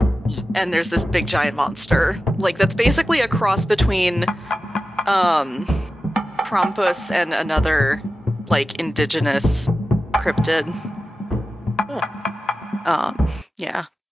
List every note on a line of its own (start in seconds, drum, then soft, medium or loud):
0.01 taiko loud
0.01 taiko low-mid medium
0.01 taiko high medium
0.14 taiko high soft
0.25 taiko low-mid medium
0.25 taiko high medium
0.38 taiko low-mid medium
0.38 taiko high soft
0.50 taiko high medium
0.62 taiko high soft
0.74 taiko high medium
0.85 taiko high soft
0.96 taiko loud
0.96 taiko low-mid medium
0.96 taiko high medium
1.08 taiko low-mid medium
1.08 taiko high soft
1.21 taiko low-mid medium
1.21 taiko high medium
1.33 taiko low-mid medium
1.44 taiko high medium
1.56 taiko high soft
1.68 taiko high soft
1.80 taiko high soft
1.91 taiko loud
1.91 taiko low-mid medium
1.91 taiko mid medium
1.91 taiko high soft
2.02 taiko high soft
2.15 taiko high soft
2.27 taiko low-mid loud
2.27 taiko mid loud
2.39 taiko high medium
2.62 taiko low-mid medium
2.62 taiko mid medium
2.62 taiko high soft
2.75 taiko high soft
2.85 taiko loud
2.85 taiko low-mid medium
2.85 taiko mid loud
2.85 taiko high medium
2.98 taiko high soft
3.10 taiko high soft
3.22 taiko high soft
3.33 taiko low-mid medium
3.33 taiko mid medium
3.33 taiko high medium
3.56 taiko low-mid medium
3.56 taiko mid medium
3.56 taiko high medium
3.69 taiko high soft
3.79 taiko medium
3.79 taiko low-mid medium
3.79 taiko high medium
4.16 taiko low-mid medium
4.16 taiko high soft
4.28 taiko rim medium
4.28 taiko high medium
4.52 taiko rim medium
4.64 taiko high medium
4.75 taiko rim medium
4.75 taiko high medium
4.99 taiko rim medium
5.11 taiko high soft
5.23 taiko high medium
5.58 taiko high medium
5.69 taiko loud
5.69 taiko mid medium
5.69 taiko high medium
6.04 taiko mid medium
6.04 taiko high medium
6.16 taiko rim medium
6.16 taiko high medium
6.39 taiko rim medium
6.52 taiko high soft
6.63 taiko rim medium
6.63 taiko high medium
6.87 taiko rim medium
6.99 taiko high soft
7.10 taiko high medium
7.45 taiko high medium
7.57 taiko loud
7.57 taiko low-mid medium
7.57 taiko high medium
7.80 taiko low-mid medium
7.92 taiko high soft
8.04 taiko high medium
8.27 taiko low-mid medium
8.39 taiko high soft
8.51 taiko low-mid medium
8.51 taiko high medium
8.86 taiko high soft
8.98 taiko low-mid medium
8.98 taiko high medium
9.21 taiko low-mid medium
9.34 taiko high medium
9.44 taiko medium
9.44 taiko low-mid medium
9.44 taiko mid medium
9.44 taiko high medium
9.68 taiko low-mid medium
9.68 taiko mid medium
9.79 taiko high medium
9.91 taiko medium
9.91 taiko low-mid medium
9.91 taiko mid medium
9.91 taiko high medium
10.14 taiko rim medium
10.14 taiko medium
10.27 taiko high medium
10.38 taiko low-mid medium
10.38 taiko mid medium
10.38 taiko high medium
10.74 taiko high soft
10.85 taiko high medium
10.97 taiko high soft
11.20 taiko high medium
11.31 taiko medium
11.31 taiko low-mid loud
11.31 taiko high medium
11.67 taiko low-mid medium
11.67 taiko high soft
11.79 taiko rim medium
11.79 taiko high medium
12.02 taiko rim medium
12.14 taiko high soft
12.25 taiko rim medium
12.25 taiko high medium
12.49 taiko rim medium
12.62 taiko high soft
12.73 taiko high medium
13.08 taiko high medium
13.19 taiko loud
13.19 taiko mid medium
13.19 taiko high medium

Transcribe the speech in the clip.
Hmm. And there's this big giant monster. Like that's basically a cross between um Krampus and another like indigenous cryptid. Huh. Um, yeah.